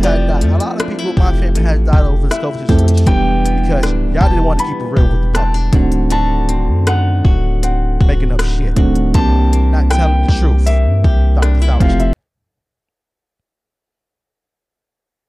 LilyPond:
<<
  \new Staff \with { instrumentName = "Grand piano" } { \time 4/4 \key c \major \tempo 4 = 79 d''4. r4. e''4 | g''4 r8 a''8 b''4 a''4 | a''4 fis''4 fis''4. r8 | a''4 g''4 e''4. f''16 e''16 | }
  \new Staff \with { instrumentName = "Nylon-string guitar" } { \time 4/4 \key c \major <f g'>8 a8 d'16 e'16 g'8 a8 g'8 e'8 g'8 | <e g'>8 b8 d'8 g'8 b8 g'8 c'16 d'16 d8 | <d fis'>8 c'8 ees'8 fis'8 c'8 fis'8 ees'8 fis'8 | <c g'>8 bes8 e'8 g'8 bes8 g'8 d'16 e'16 f8 | }
  \new Staff \with { instrumentName = "Synth keys" } { \time 4/4 \key c \major <f a c' e' g'>4 r2 r8 <f a c' e' a'>8 | <e g b d' g'>4. r2 <ees a c' d' fis'>8~ | <ees a c' d' fis'>4 r2 r8 <ees a c' d' fis'>8 | <e bes c' d' g'>4. r2 <f a c' e' g'>8 | }
  \new Staff \with { instrumentName = "808-style bass" } { \clef bass \time 4/4 \key c \major f,,8 f,16 r8. f,,8 a,,8 f,,8 r8 f,8 | e,,4 d,,8 e,,8 r8 e,,4 d,,8~ | d,,8. fis,8. d,,4 d,,4 d,,8 | c,4. c,8. g,16 c,4 f,,8 | }
  \new DrumStaff \with { instrumentName = "Drums" } \drummode { \time 4/4 hh8 hh16 hh16 <hh ss>8 bd8 hh8 bd8 <hh ss>8 <hh bd>32 hh32 hh32 hh32 | <hh bd>8 hh8 <hh ss>8 bd8 hh8 bd8 <hh ss>8 <hh bd>16 hh16 | hh8 hh8 <hh ss>8 bd8 hh8 bd8 <hh ss>8 <hh bd>16 hh16 | <hh bd>8 hh8 <hh ss>8 bd8 hh8 bd8 <hh ss>8 <hh bd>16 hh16 | }
>>